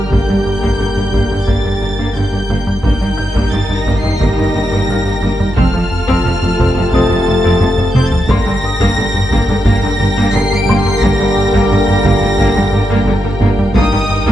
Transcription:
Already playing: G1 D3 G3 A#3 G4 A#4 G5 A#5 F6 A#6
0.11 G1 G2 A#3 G6, taiko
0.28 G2 D3 G3
0.46 G2
0.62 G2 A#3, taiko
0.79 G1 G2 D3
0.96 G2 G3, taiko low-mid
1.13 G1 G2 A#3, taiko
1.30 G2 D3, taiko low-mid
1.47 G1 G2 A#3 A6, taiko
1.64 G2 D3, taiko low-mid
1.81 G1 G2 G3
1.98 G2 A#3
2.15 G1 G2 D3 G6
2.32 G2 G3
2.49 G1 G2 A#3
2.67 G3, taiko low-mid
2.83 G1 G2 D#3 G3 A#3 D#4 G4 A#4 G5 G6, taiko
3.01 G2 D#3 G3
3.18 G2 G6
3.34 G2 A#3, taiko
3.52 G1 G2 D#3 A6
3.69 G2 G3, taiko low-mid
3.76 A#6
3.86 G1 G2 A#3, taiko
3.99 C7
4.03 G2 D#3, taiko low-mid
4.20 G1 G2 A#3 A#6, taiko
4.38 G2 D#3, taiko low-mid
4.55 G1 G2 G3
4.72 G2 A#3
4.89 G1 G2 D#3 F5 F6
5.05 G2 G3
5.22 G1 G2 A#3
5.40 G3, taiko low-mid
5.56 F1 F2 C3 F3 A3 C4 F4 A4 A5 F6, taiko
5.73 F2 F3
5.92 F2
6.07 F2 C4, taiko
6.25 F1 F2 F3
6.42 F2 A3, taiko low-mid
6.58 F1 F2 C4, taiko
6.75 F2 F3, taiko low-mid
6.92 F1 F2 C4 D#5 D#6 A6, taiko
7.09 F2 F3, taiko low-mid
7.27 F1 F2 A3
7.44 F2 C4
7.60 F1 F2 F3, taiko low-mid
7.78 F2 A3, taiko low-mid
7.94 F1 F2 C4 G6, taiko mid
8.07 A6
8.12 F3, taiko low
8.28 G1 G2 D3 G3 A#3 G4 A#4 G5 C6 A#6, taiko
8.47 G2 D3 G3
8.63 G2 D#6
8.80 G2 A#3, taiko
8.97 G1 G2 D3
9.13 G2 G3, taiko low-mid
9.31 G1 G2 A#3, taiko
9.48 G2 D3, taiko low-mid
9.65 G1 G2 A#3 A#6, taiko
9.82 G2 D3, taiko low-mid
9.99 G1 G2 G3
10.16 G2 A#3
10.32 G1 G2 D3 C7
10.50 G2 G3
10.57 D7
10.67 G1 G2 A#3 C6
10.79 C7
10.84 G3, taiko low-mid
11.00 G1 G2 A#3 A#6, taiko
11.19 G2 D3 G3
11.37 G2
11.53 G2 A#3, taiko
11.69 G1 G2 D3 A#6
11.88 G2 G3, taiko low-mid
12.04 G1 G2 A#3 F4 F5, taiko
12.21 G2 D3, taiko low-mid
12.38 G1 G2 A#3, taiko
12.55 G2 D3, taiko low-mid
12.73 G1 G2 G3
12.90 G2 A#3
13.07 G1 G2 D3
13.24 G2 G3
13.41 G1 G2 A#3
13.58 G3, taiko low-mid
13.74 G1 G2 D#3 G3 A#3 D#4 G4 A#4 G5 D#6, taiko
13.92 G2 D#3 G3
14.10 G2
14.26 G2 A#3, taiko

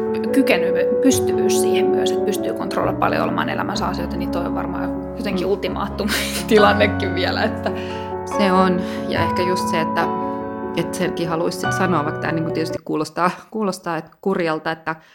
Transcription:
Already playing: A2 A3 C#4 F#4 A4
0.07 A3
0.27 C#4 B4
0.49 F#3
0.72 C#4
0.92 F#3
1.10 A2 F#4
1.33 A3
1.54 C#4
1.76 G3
1.97 C#4
2.17 G3
2.37 C#4 E4
2.61 G3
2.81 B1 D4
3.05 A3
3.28 D4
3.51 F#3
3.74 C#2 C#4
3.98 A3
4.23 C#4
4.47 F#3
4.73 C#4
4.96 F#3
5.21 C#4
5.44 F#3
5.67 C#2
5.91 G#3
6.15 C#4
6.37 F3
6.57 F#2 F#5 C#6 F#6
6.82 C#3
7.02 F#3
7.24 A3
7.47 C#4
7.67 F#4
7.90 A4
8.12 F#4
8.31 C#4 C#5 A5 C#6
8.56 A3
8.77 F#3
8.97 C#3
9.16 A2 B4 B5
9.38 F#3
9.59 A3
9.80 C#4
10.00 F#4 A4 F#5 A5
10.21 C#4
10.41 A3
10.63 F#3
10.83 C#4
11.04 F#4
11.24 C#4
11.45 F#3
11.64 B2 F#5 D6 F#6
11.85 B3
12.06 F#3
12.29 D4
12.49 F#4
12.70 D4

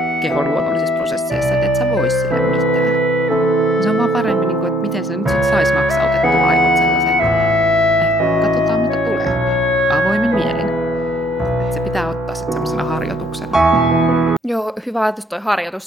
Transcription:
Already playing: E3 B3 G4 F#5
0.29 E3 B3 G4 E5
1.30 C2 D5
1.97 C5
2.31 E3 C4 A4 B4
3.29 E3 C4 A4
4.27 E3 C4 A4
5.25 C#2 C#5
5.90 E5
6.23 E3 B3 G#4 F#5
7.20 A1 E5
8.20 E3 C#4 F#4 D#5
8.89 C#5
9.25 B1 C#5
10.32 E3 B3 G#4 B4
11.40 B1
12.48 D#3 B3 F#4
13.53 E2 E5 G#5 C#6
13.73 B2
13.91 E3
14.09 B3
14.27 G#4

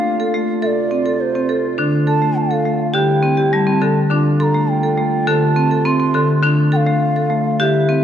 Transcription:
Already playing: D3 A3 A#3 F4 F5
0.20 A4
0.34 A3
0.62 D2 C3 A3 A4 E5
0.67 D5
0.91 C4
1.06 A4
1.21 C5
1.35 C4
1.49 A4
1.78 D3 A3 D4
2.07 A4 A5
2.22 A3
2.38 F5
2.51 A4
2.65 A3
2.94 C3 D3 G3 E4 G4 G5
3.23 C4
3.37 G4
3.53 G3 A5
3.67 C4
3.81 D3 A4
4.10 D3 A#3 D4 F4
4.39 A4 A#5 C6
4.54 A3
4.70 G5
4.83 A4
4.97 A3
5.27 C3 D3 A3 A4 A5
5.56 C4
5.71 A4
5.85 C4 C6
6.00 C4
6.14 D3 A4
6.42 D3 D4 F4
6.72 A4 G5
6.76 F5
6.86 A3
7.16 A4
7.30 A3
7.59 C3 D3 G3 E4 G4 F5
7.63 E5
7.89 C4

